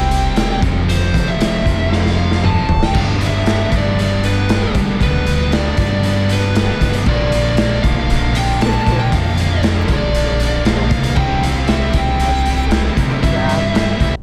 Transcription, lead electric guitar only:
0, 0, Header, 1, 2, 480
1, 0, Start_track
1, 0, Tempo, 514580
1, 825, Time_signature, 4, 2, 24, 8
1, 13207, End_track
2, 0, Start_track
2, 0, Title_t, "Lead electric guitar"
2, 0, Program_c, 0, 29
2, 0, Note_on_c, 0, 79, 87
2, 540, Note_off_c, 0, 79, 0
2, 830, Note_on_c, 0, 72, 91
2, 1196, Note_on_c, 0, 76, 89
2, 1198, Note_off_c, 0, 72, 0
2, 1799, Note_off_c, 0, 76, 0
2, 1803, Note_on_c, 0, 77, 83
2, 2280, Note_on_c, 0, 81, 113
2, 2476, Note_off_c, 0, 77, 0
2, 2643, Note_off_c, 0, 81, 0
2, 2650, Note_on_c, 0, 79, 87
2, 2760, Note_off_c, 0, 79, 0
2, 2776, Note_on_c, 0, 77, 91
2, 2837, Note_off_c, 0, 77, 0
2, 3040, Note_on_c, 0, 76, 105
2, 3506, Note_off_c, 0, 76, 0
2, 3516, Note_on_c, 0, 74, 80
2, 3725, Note_off_c, 0, 74, 0
2, 3737, Note_on_c, 0, 74, 77
2, 3945, Note_off_c, 0, 74, 0
2, 3961, Note_on_c, 0, 71, 66
2, 4400, Note_off_c, 0, 71, 0
2, 4689, Note_on_c, 0, 71, 77
2, 5161, Note_on_c, 0, 74, 80
2, 5171, Note_off_c, 0, 71, 0
2, 5640, Note_off_c, 0, 74, 0
2, 5651, Note_on_c, 0, 74, 76
2, 5885, Note_off_c, 0, 74, 0
2, 5895, Note_on_c, 0, 71, 72
2, 6127, Note_off_c, 0, 71, 0
2, 6148, Note_on_c, 0, 71, 93
2, 6463, Note_off_c, 0, 71, 0
2, 6610, Note_on_c, 0, 74, 103
2, 6968, Note_off_c, 0, 74, 0
2, 6981, Note_on_c, 0, 74, 90
2, 7300, Note_off_c, 0, 74, 0
2, 7304, Note_on_c, 0, 77, 101
2, 7799, Note_off_c, 0, 77, 0
2, 7805, Note_on_c, 0, 79, 100
2, 8037, Note_off_c, 0, 79, 0
2, 8040, Note_on_c, 0, 81, 102
2, 8368, Note_off_c, 0, 81, 0
2, 8392, Note_on_c, 0, 79, 80
2, 8512, Note_off_c, 0, 79, 0
2, 8535, Note_on_c, 0, 77, 92
2, 8968, Note_off_c, 0, 77, 0
2, 9250, Note_on_c, 0, 74, 71
2, 9948, Note_off_c, 0, 74, 0
2, 9952, Note_on_c, 0, 77, 98
2, 10405, Note_on_c, 0, 79, 109
2, 10443, Note_off_c, 0, 77, 0
2, 10660, Note_on_c, 0, 77, 98
2, 10662, Note_off_c, 0, 79, 0
2, 10891, Note_off_c, 0, 77, 0
2, 10894, Note_on_c, 0, 76, 99
2, 11147, Note_off_c, 0, 76, 0
2, 11152, Note_on_c, 0, 79, 87
2, 11831, Note_off_c, 0, 79, 0
2, 12344, Note_on_c, 0, 76, 84
2, 12838, Note_off_c, 0, 76, 0
2, 12868, Note_on_c, 0, 76, 89
2, 13207, Note_off_c, 0, 76, 0
2, 13207, End_track
0, 0, End_of_file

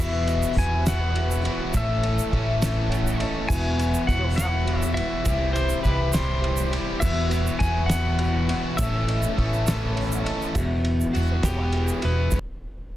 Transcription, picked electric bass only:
0, 0, Header, 1, 2, 480
1, 0, Start_track
1, 0, Tempo, 587659
1, 1420, Time_signature, 6, 3, 24, 8
1, 10123, End_track
2, 0, Start_track
2, 0, Title_t, "Picked electric bass"
2, 0, Program_c, 0, 34
2, 0, Note_on_c, 0, 40, 98
2, 351, Note_off_c, 0, 40, 0
2, 464, Note_on_c, 0, 40, 98
2, 1204, Note_off_c, 0, 40, 0
2, 1423, Note_on_c, 0, 33, 107
2, 1793, Note_off_c, 0, 33, 0
2, 1901, Note_on_c, 0, 33, 89
2, 2642, Note_off_c, 0, 33, 0
2, 2859, Note_on_c, 0, 28, 88
2, 3230, Note_off_c, 0, 28, 0
2, 3335, Note_on_c, 0, 28, 89
2, 4078, Note_off_c, 0, 28, 0
2, 4293, Note_on_c, 0, 36, 101
2, 4666, Note_off_c, 0, 36, 0
2, 4775, Note_on_c, 0, 36, 90
2, 5518, Note_off_c, 0, 36, 0
2, 5733, Note_on_c, 0, 40, 95
2, 6106, Note_off_c, 0, 40, 0
2, 6215, Note_on_c, 0, 40, 96
2, 6959, Note_off_c, 0, 40, 0
2, 7178, Note_on_c, 0, 33, 107
2, 7550, Note_off_c, 0, 33, 0
2, 7662, Note_on_c, 0, 33, 93
2, 8405, Note_off_c, 0, 33, 0
2, 8623, Note_on_c, 0, 28, 92
2, 8994, Note_off_c, 0, 28, 0
2, 9113, Note_on_c, 0, 40, 91
2, 9294, Note_off_c, 0, 40, 0
2, 9342, Note_on_c, 0, 28, 94
2, 9714, Note_off_c, 0, 28, 0
2, 9835, Note_on_c, 0, 28, 80
2, 10017, Note_off_c, 0, 28, 0
2, 10060, Note_on_c, 0, 28, 98
2, 10123, Note_off_c, 0, 28, 0
2, 10123, End_track
0, 0, End_of_file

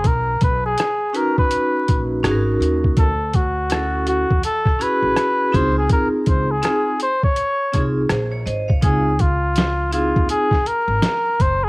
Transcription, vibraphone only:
0, 0, Header, 1, 2, 480
1, 0, Start_track
1, 0, Key_signature, -5, "major"
1, 0, Tempo, 731707
1, 30, Time_signature, 4, 2, 24, 8
1, 7666, End_track
2, 0, Start_track
2, 0, Title_t, "Vibraphone"
2, 0, Program_c, 0, 11
2, 741, Note_on_c, 0, 61, 61
2, 745, Note_on_c, 0, 63, 57
2, 747, Note_on_c, 0, 66, 57
2, 751, Note_on_c, 0, 71, 72
2, 1428, Note_off_c, 0, 61, 0
2, 1430, Note_off_c, 0, 63, 0
2, 1431, Note_off_c, 0, 66, 0
2, 1434, Note_off_c, 0, 71, 0
2, 1463, Note_on_c, 0, 61, 78
2, 1467, Note_on_c, 0, 63, 73
2, 1471, Note_on_c, 0, 66, 73
2, 1476, Note_on_c, 0, 68, 67
2, 1517, Note_on_c, 0, 70, 83
2, 1525, Note_off_c, 0, 68, 0
2, 1947, Note_off_c, 0, 61, 0
2, 1949, Note_off_c, 0, 63, 0
2, 1951, Note_off_c, 0, 66, 0
2, 1973, Note_off_c, 0, 70, 0
2, 2425, Note_on_c, 0, 61, 63
2, 2428, Note_on_c, 0, 64, 54
2, 2433, Note_on_c, 0, 66, 60
2, 2433, Note_on_c, 0, 69, 72
2, 2786, Note_off_c, 0, 61, 0
2, 2787, Note_off_c, 0, 64, 0
2, 2789, Note_off_c, 0, 66, 0
2, 2790, Note_off_c, 0, 69, 0
2, 3143, Note_on_c, 0, 61, 68
2, 3147, Note_on_c, 0, 64, 62
2, 3150, Note_on_c, 0, 66, 67
2, 3155, Note_on_c, 0, 68, 74
2, 3622, Note_on_c, 0, 60, 80
2, 3624, Note_off_c, 0, 68, 0
2, 3626, Note_on_c, 0, 63, 68
2, 3627, Note_off_c, 0, 61, 0
2, 3629, Note_off_c, 0, 64, 0
2, 3629, Note_on_c, 0, 65, 67
2, 3630, Note_off_c, 0, 66, 0
2, 3632, Note_on_c, 0, 68, 81
2, 4224, Note_off_c, 0, 60, 0
2, 4226, Note_off_c, 0, 63, 0
2, 4228, Note_off_c, 0, 65, 0
2, 4229, Note_off_c, 0, 68, 0
2, 4344, Note_on_c, 0, 60, 66
2, 4347, Note_on_c, 0, 63, 60
2, 4351, Note_on_c, 0, 65, 63
2, 4354, Note_on_c, 0, 68, 77
2, 4531, Note_off_c, 0, 60, 0
2, 4533, Note_off_c, 0, 63, 0
2, 4535, Note_off_c, 0, 65, 0
2, 4536, Note_off_c, 0, 68, 0
2, 5066, Note_on_c, 0, 60, 66
2, 5070, Note_on_c, 0, 63, 58
2, 5073, Note_on_c, 0, 65, 55
2, 5077, Note_on_c, 0, 68, 71
2, 5252, Note_off_c, 0, 60, 0
2, 5254, Note_off_c, 0, 63, 0
2, 5256, Note_off_c, 0, 65, 0
2, 5258, Note_off_c, 0, 68, 0
2, 5311, Note_on_c, 0, 72, 56
2, 5313, Note_on_c, 0, 68, 47
2, 5450, Note_off_c, 0, 72, 0
2, 5451, Note_off_c, 0, 68, 0
2, 5455, Note_on_c, 0, 73, 68
2, 5544, Note_off_c, 0, 73, 0
2, 5548, Note_on_c, 0, 75, 67
2, 5550, Note_on_c, 0, 72, 62
2, 5689, Note_off_c, 0, 75, 0
2, 5690, Note_off_c, 0, 72, 0
2, 5695, Note_on_c, 0, 77, 60
2, 5699, Note_on_c, 0, 73, 49
2, 5782, Note_on_c, 0, 60, 63
2, 5786, Note_on_c, 0, 63, 60
2, 5789, Note_on_c, 0, 65, 55
2, 5792, Note_on_c, 0, 68, 68
2, 5924, Note_off_c, 0, 77, 0
2, 5926, Note_off_c, 0, 73, 0
2, 5970, Note_off_c, 0, 60, 0
2, 5972, Note_off_c, 0, 63, 0
2, 5974, Note_off_c, 0, 65, 0
2, 5976, Note_off_c, 0, 68, 0
2, 6501, Note_on_c, 0, 60, 57
2, 6505, Note_on_c, 0, 63, 53
2, 6508, Note_on_c, 0, 64, 43
2, 6512, Note_on_c, 0, 68, 62
2, 6550, Note_on_c, 0, 65, 55
2, 6561, Note_off_c, 0, 64, 0
2, 6863, Note_off_c, 0, 60, 0
2, 6865, Note_off_c, 0, 63, 0
2, 6869, Note_off_c, 0, 68, 0
2, 6888, Note_off_c, 0, 65, 0
2, 7666, End_track
0, 0, End_of_file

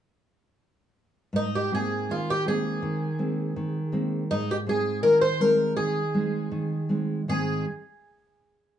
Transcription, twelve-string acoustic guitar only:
0, 0, Header, 1, 2, 480
1, 0, Start_track
1, 0, Key_signature, -4, "major"
1, 0, Tempo, 762389
1, 840, Time_signature, 2, 2, 24, 8
1, 1318, Tempo, 736196
1, 4198, Tempo, 759494
1, 5634, End_track
2, 0, Start_track
2, 0, Title_t, "Twelve-string acoustic guitar"
2, 0, Program_c, 0, 25
2, 856, Note_on_c, 0, 63, 82
2, 972, Note_off_c, 0, 63, 0
2, 978, Note_on_c, 0, 67, 72
2, 1092, Note_off_c, 0, 67, 0
2, 1099, Note_on_c, 0, 68, 72
2, 1330, Note_on_c, 0, 65, 66
2, 1337, Note_off_c, 0, 68, 0
2, 1451, Note_off_c, 0, 65, 0
2, 1455, Note_on_c, 0, 67, 78
2, 1568, Note_off_c, 0, 67, 0
2, 1570, Note_on_c, 0, 68, 72
2, 2500, Note_off_c, 0, 68, 0
2, 2762, Note_on_c, 0, 63, 81
2, 2886, Note_off_c, 0, 63, 0
2, 2894, Note_on_c, 0, 67, 73
2, 2927, Note_off_c, 0, 67, 0
2, 3012, Note_on_c, 0, 68, 69
2, 3230, Note_off_c, 0, 68, 0
2, 3232, Note_on_c, 0, 70, 80
2, 3350, Note_off_c, 0, 70, 0
2, 3352, Note_on_c, 0, 72, 86
2, 3481, Note_off_c, 0, 72, 0
2, 3481, Note_on_c, 0, 70, 76
2, 3709, Note_off_c, 0, 70, 0
2, 3712, Note_on_c, 0, 68, 77
2, 4413, Note_off_c, 0, 68, 0
2, 4694, Note_on_c, 0, 68, 76
2, 4916, Note_off_c, 0, 68, 0
2, 5634, End_track
0, 0, End_of_file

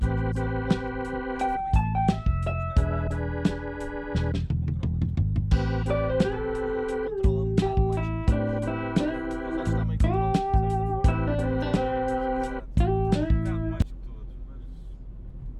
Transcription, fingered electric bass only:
0, 0, Header, 1, 2, 480
1, 0, Start_track
1, 0, Key_signature, 0, "minor"
1, 0, Tempo, 689655
1, 9, Time_signature, 4, 2, 24, 8
1, 9620, End_track
2, 0, Start_track
2, 0, Title_t, "Fingered electric bass"
2, 0, Program_c, 0, 33
2, 10, Note_on_c, 0, 33, 95
2, 817, Note_off_c, 0, 33, 0
2, 1209, Note_on_c, 0, 33, 86
2, 1518, Note_off_c, 0, 33, 0
2, 1574, Note_on_c, 0, 29, 71
2, 1871, Note_off_c, 0, 29, 0
2, 1927, Note_on_c, 0, 28, 97
2, 2735, Note_off_c, 0, 28, 0
2, 2886, Note_on_c, 0, 28, 99
2, 3088, Note_off_c, 0, 28, 0
2, 3132, Note_on_c, 0, 28, 75
2, 3332, Note_off_c, 0, 28, 0
2, 3371, Note_on_c, 0, 28, 75
2, 3585, Note_off_c, 0, 28, 0
2, 3610, Note_on_c, 0, 32, 74
2, 3825, Note_off_c, 0, 32, 0
2, 3845, Note_on_c, 0, 33, 99
2, 4654, Note_off_c, 0, 33, 0
2, 5043, Note_on_c, 0, 33, 86
2, 5355, Note_off_c, 0, 33, 0
2, 5409, Note_on_c, 0, 33, 73
2, 5708, Note_off_c, 0, 33, 0
2, 5763, Note_on_c, 0, 45, 95
2, 6574, Note_off_c, 0, 45, 0
2, 6730, Note_on_c, 0, 33, 103
2, 6931, Note_off_c, 0, 33, 0
2, 6965, Note_on_c, 0, 33, 82
2, 7169, Note_off_c, 0, 33, 0
2, 7335, Note_on_c, 0, 33, 72
2, 7632, Note_off_c, 0, 33, 0
2, 7687, Note_on_c, 0, 33, 96
2, 8497, Note_off_c, 0, 33, 0
2, 8889, Note_on_c, 0, 33, 90
2, 9200, Note_off_c, 0, 33, 0
2, 9258, Note_on_c, 0, 33, 71
2, 9555, Note_off_c, 0, 33, 0
2, 9620, End_track
0, 0, End_of_file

